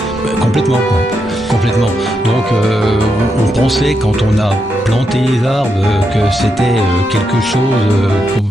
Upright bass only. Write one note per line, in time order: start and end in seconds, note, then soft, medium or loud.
0.00 0.15 D2 loud
0.17 0.35 A1 medium
0.36 1.25 G1 loud
1.31 1.83 D2 loud
1.87 2.75 G1 loud
2.81 3.16 D2 loud
3.19 3.36 D2 medium
3.38 4.26 C2 loud
4.32 4.84 G2 medium
4.88 5.77 A#1 loud
5.83 6.18 D2 loud
6.20 6.38 C2 medium
6.39 7.27 D#2 medium
7.33 7.86 A#1 loud
7.90 8.39 A1 loud